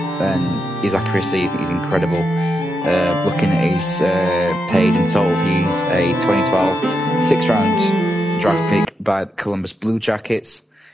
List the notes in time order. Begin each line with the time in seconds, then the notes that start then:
0.00 D3 G4 A#5
0.23 C3
0.47 A#2
0.95 A2 A5
1.19 C#3
1.43 D3
1.89 E3 A4 G5
2.14 F5
2.37 G5
2.60 C#3 A5
2.83 D3 D5 F5
3.30 E3 C5 G5
3.78 F3 A5
4.25 A#5
4.48 C6
4.70 E3 A3 A4 A5
4.94 B3
5.18 C4
5.64 D3 D4 B4
5.88 C3
6.11 B2 E4 C5
6.35 C3
6.58 D3 D4 A4
6.82 C4
7.05 E3 B3
7.51 F3 A3
7.75 G3
7.98 F3
8.44 E3 G#4 B5
8.68 G#3